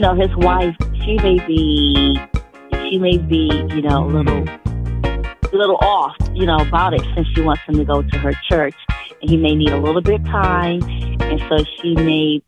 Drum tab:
HH |xxxxxxxxxxxxxxox|xxxxxxxxxxxxxxox|xxxxxxxxxxxxxxox|xxxxxxxxxxxxxxox|
SD |----r---r---r---|----r-------r---|----r---r---r---|----r---r---r---|
BD |o-o-o-o-o-o-o-o-|o-o-o-o-o-o-o-o-|o-o-o-o-o-o-o-o-|o-o-o-o-o-o-o-o-|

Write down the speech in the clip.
know, his wife she may be she may be you know a little mm. little off, you know, about mm-hmm. it since she wants him to go to her church and he may need a little bit of time and so she may